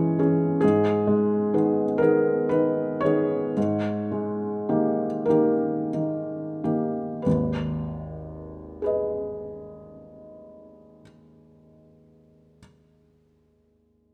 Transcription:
0, 0, Header, 1, 2, 480
1, 0, Start_track
1, 0, Key_signature, 5, "minor"
1, 0, Tempo, 888889
1, 336, Time_signature, 12, 3, 24, 8
1, 827, Tempo, 988468
1, 1307, Tempo, 1041667
1, 1787, Tempo, 1115242
1, 2267, Tempo, 1257862
1, 2747, Tempo, 1318681
1, 3227, Tempo, 1045296
1, 5627, Tempo, 1071429
1, 6370, End_track
2, 0, Start_track
2, 0, Title_t, "Felt piano"
2, 0, Program_c, 0, 0
2, 0, Control_c, 0, 64, 127
2, 0, Note_on_c, 0, 44, 42
2, 0, Note_on_c, 0, 52, 41
2, 0, Note_on_c, 0, 56, 35
2, 0, Note_on_c, 0, 61, 36
2, 0, Note_on_c, 0, 68, 38
2, 0, Note_on_c, 0, 73, 62
2, 94, Note_off_c, 0, 52, 0
2, 102, Note_on_c, 0, 52, 35
2, 104, Note_off_c, 0, 61, 0
2, 104, Note_on_c, 0, 61, 34
2, 105, Note_off_c, 0, 68, 0
2, 105, Note_on_c, 0, 68, 39
2, 314, Note_off_c, 0, 44, 0
2, 314, Note_off_c, 0, 52, 0
2, 315, Note_off_c, 0, 61, 0
2, 315, Note_off_c, 0, 68, 0
2, 327, Note_on_c, 0, 68, 62
2, 328, Note_off_c, 0, 73, 0
2, 344, Note_on_c, 0, 44, 41
2, 348, Note_off_c, 0, 56, 0
2, 348, Control_c, 0, 64, 0
2, 443, Control_c, 0, 64, 127
2, 580, Note_on_c, 0, 56, 40
2, 824, Note_off_c, 0, 68, 0
2, 830, Note_on_c, 0, 51, 36
2, 832, Note_on_c, 0, 59, 33
2, 832, Note_on_c, 0, 68, 36
2, 970, Note_off_c, 0, 56, 0
2, 1045, Note_off_c, 0, 51, 0
2, 1045, Note_on_c, 0, 70, 59
2, 1046, Note_off_c, 0, 59, 0
2, 1046, Note_off_c, 0, 68, 0
2, 1061, Note_on_c, 0, 51, 35
2, 1062, Note_on_c, 0, 59, 34
2, 1067, Note_on_c, 0, 68, 39
2, 1286, Note_off_c, 0, 51, 0
2, 1287, Note_off_c, 0, 59, 0
2, 1289, Note_off_c, 0, 68, 0
2, 1294, Note_on_c, 0, 71, 53
2, 1298, Note_off_c, 0, 70, 0
2, 1307, Note_on_c, 0, 51, 33
2, 1531, Note_on_c, 0, 73, 65
2, 1538, Note_off_c, 0, 71, 0
2, 1540, Note_off_c, 0, 51, 0
2, 1547, Note_on_c, 0, 51, 33
2, 1550, Note_on_c, 0, 59, 33
2, 1552, Note_on_c, 0, 68, 36
2, 1769, Note_off_c, 0, 51, 0
2, 1771, Note_off_c, 0, 59, 0
2, 1772, Note_off_c, 0, 44, 0
2, 1772, Note_off_c, 0, 68, 0
2, 1791, Note_on_c, 0, 44, 39
2, 1797, Control_c, 0, 64, 0
2, 1878, Control_c, 0, 64, 127
2, 2025, Note_on_c, 0, 56, 34
2, 2272, Note_on_c, 0, 51, 29
2, 2272, Note_on_c, 0, 67, 30
2, 2274, Note_on_c, 0, 58, 29
2, 2409, Note_off_c, 0, 56, 0
2, 2488, Note_on_c, 0, 70, 53
2, 2489, Note_off_c, 0, 51, 0
2, 2489, Note_off_c, 0, 67, 0
2, 2490, Note_off_c, 0, 58, 0
2, 2496, Note_off_c, 0, 73, 0
2, 2500, Note_on_c, 0, 58, 29
2, 2502, Note_on_c, 0, 51, 30
2, 2504, Note_on_c, 0, 67, 30
2, 2731, Note_off_c, 0, 58, 0
2, 2732, Note_off_c, 0, 51, 0
2, 2733, Note_off_c, 0, 67, 0
2, 2748, Note_on_c, 0, 51, 29
2, 2998, Note_off_c, 0, 51, 0
2, 3003, Note_on_c, 0, 51, 26
2, 3004, Note_on_c, 0, 67, 27
2, 3005, Note_on_c, 0, 58, 24
2, 3214, Note_off_c, 0, 44, 0
2, 3214, Note_off_c, 0, 51, 0
2, 3214, Note_off_c, 0, 58, 0
2, 3214, Note_off_c, 0, 67, 0
2, 3216, Note_on_c, 0, 71, 28
2, 3221, Note_off_c, 0, 70, 0
2, 3231, Note_on_c, 0, 32, 25
2, 3231, Note_on_c, 0, 39, 27
2, 3238, Control_c, 0, 64, 0
2, 3345, Control_c, 0, 64, 127
2, 3947, Note_on_c, 0, 68, 25
2, 3949, Note_off_c, 0, 71, 0
2, 3956, Note_on_c, 0, 71, 25
2, 3966, Note_on_c, 0, 75, 23
2, 4952, Note_off_c, 0, 39, 0
2, 4953, Note_off_c, 0, 32, 0
2, 5667, Note_off_c, 0, 68, 0
2, 5676, Note_off_c, 0, 71, 0
2, 5686, Note_off_c, 0, 75, 0
2, 6370, End_track
0, 0, End_of_file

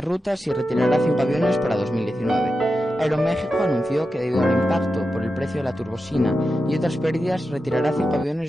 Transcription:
0, 0, Header, 1, 2, 480
1, 0, Start_track
1, 0, Key_signature, 2, "minor"
1, 0, Tempo, 904977
1, 391, Time_signature, 4, 2, 24, 8
1, 4371, End_track
2, 0, Start_track
2, 0, Title_t, "Grand piano"
2, 0, Program_c, 0, 0
2, 268, Note_on_c, 0, 69, 54
2, 381, Note_on_c, 0, 47, 38
2, 392, Note_on_c, 0, 54, 36
2, 396, Note_on_c, 0, 57, 36
2, 410, Note_on_c, 0, 62, 42
2, 413, Note_off_c, 0, 69, 0
2, 421, Note_off_c, 0, 62, 0
2, 429, Note_on_c, 0, 62, 52
2, 432, Note_on_c, 0, 71, 73
2, 433, Note_on_c, 0, 66, 46
2, 498, Control_c, 0, 64, 127
2, 717, Note_off_c, 0, 71, 0
2, 748, Note_off_c, 0, 66, 0
2, 752, Note_on_c, 0, 74, 61
2, 756, Note_on_c, 0, 66, 49
2, 757, Note_on_c, 0, 69, 49
2, 1179, Note_off_c, 0, 57, 0
2, 1187, Note_on_c, 0, 57, 38
2, 1191, Note_off_c, 0, 62, 0
2, 1193, Note_on_c, 0, 59, 35
2, 1197, Note_off_c, 0, 74, 0
2, 1199, Note_on_c, 0, 62, 38
2, 1217, Note_on_c, 0, 78, 78
2, 1370, Note_off_c, 0, 78, 0
2, 1375, Note_off_c, 0, 69, 0
2, 1379, Note_on_c, 0, 76, 70
2, 1383, Note_on_c, 0, 69, 58
2, 1679, Note_off_c, 0, 66, 0
2, 1685, Note_on_c, 0, 74, 65
2, 1702, Note_off_c, 0, 76, 0
2, 1845, Note_off_c, 0, 74, 0
2, 1861, Note_on_c, 0, 73, 67
2, 1863, Note_off_c, 0, 69, 0
2, 1871, Note_on_c, 0, 66, 45
2, 1871, Note_on_c, 0, 69, 46
2, 2295, Note_off_c, 0, 54, 0
2, 2298, Note_on_c, 0, 42, 45
2, 2301, Note_off_c, 0, 57, 0
2, 2303, Note_on_c, 0, 54, 39
2, 2309, Note_on_c, 0, 57, 44
2, 2313, Note_off_c, 0, 47, 0
2, 2313, Note_off_c, 0, 66, 0
2, 2313, Note_off_c, 0, 69, 0
2, 2316, Note_off_c, 0, 59, 0
2, 2319, Note_off_c, 0, 62, 0
2, 2321, Note_on_c, 0, 60, 44
2, 2325, Control_c, 0, 64, 0
2, 2327, Note_on_c, 0, 64, 42
2, 2344, Note_off_c, 0, 73, 0
2, 2349, Note_on_c, 0, 72, 64
2, 2350, Note_off_c, 0, 64, 0
2, 2356, Note_on_c, 0, 69, 46
2, 2358, Note_on_c, 0, 64, 49
2, 2409, Control_c, 0, 64, 127
2, 3256, Note_on_c, 0, 47, 48
2, 3260, Note_off_c, 0, 54, 0
2, 3265, Note_off_c, 0, 42, 0
2, 3268, Note_on_c, 0, 54, 36
2, 3269, Note_off_c, 0, 72, 0
2, 3271, Note_off_c, 0, 57, 0
2, 3273, Note_off_c, 0, 69, 0
2, 3274, Note_off_c, 0, 64, 0
2, 3276, Note_off_c, 0, 60, 0
2, 3283, Control_c, 0, 64, 0
2, 3283, Note_on_c, 0, 57, 42
2, 3298, Note_on_c, 0, 60, 36
2, 3310, Note_on_c, 0, 51, 45
2, 3380, Control_c, 0, 64, 127
2, 4089, Note_on_c, 0, 69, 59
2, 4100, Note_on_c, 0, 66, 40
2, 4103, Note_on_c, 0, 62, 43
2, 4218, Note_off_c, 0, 47, 0
2, 4218, Note_on_c, 0, 40, 37
2, 4223, Note_on_c, 0, 52, 36
2, 4224, Note_off_c, 0, 54, 0
2, 4228, Note_on_c, 0, 55, 36
2, 4232, Note_off_c, 0, 57, 0
2, 4232, Note_off_c, 0, 62, 0
2, 4234, Control_c, 0, 64, 0
2, 4239, Note_off_c, 0, 60, 0
2, 4240, Note_on_c, 0, 62, 35
2, 4243, Note_on_c, 0, 78, 41
2, 4245, Note_off_c, 0, 51, 0
2, 4329, Control_c, 0, 64, 127
2, 4371, Note_off_c, 0, 40, 0
2, 4371, Note_off_c, 0, 52, 0
2, 4371, Note_off_c, 0, 55, 0
2, 4371, Note_off_c, 0, 62, 0
2, 4371, Note_off_c, 0, 66, 0
2, 4371, Note_off_c, 0, 69, 0
2, 4371, Note_off_c, 0, 78, 0
2, 4371, End_track
0, 0, End_of_file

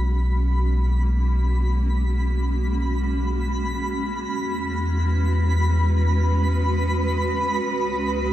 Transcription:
0, 0, Header, 1, 4, 480
1, 0, Start_track
1, 0, Tempo, 500000
1, 7993, End_track
2, 0, Start_track
2, 0, Title_t, "Synth texture"
2, 0, Program_c, 0, 99
2, 0, Note_on_c, 0, 83, 75
2, 7993, Note_off_c, 0, 83, 0
2, 7993, End_track
3, 0, Start_track
3, 0, Title_t, "Ambient pad"
3, 0, Program_c, 1, 92
3, 0, Note_on_c, 1, 56, 74
3, 0, Note_on_c, 1, 58, 73
3, 0, Note_on_c, 1, 61, 69
3, 0, Note_on_c, 1, 66, 69
3, 4130, Note_off_c, 1, 58, 0
3, 4366, Note_on_c, 1, 71, 87
3, 7993, Note_off_c, 1, 56, 0
3, 7993, Note_off_c, 1, 61, 0
3, 7993, Note_off_c, 1, 66, 0
3, 7993, Note_off_c, 1, 71, 0
3, 7993, End_track
4, 0, Start_track
4, 0, Title_t, "Sub bass"
4, 0, Program_c, 2, 38
4, 0, Note_on_c, 2, 35, 95
4, 4099, Note_off_c, 2, 35, 0
4, 4140, Note_on_c, 2, 40, 101
4, 7299, Note_off_c, 2, 40, 0
4, 7327, Note_on_c, 2, 37, 87
4, 7993, Note_off_c, 2, 37, 0
4, 7993, End_track
0, 0, End_of_file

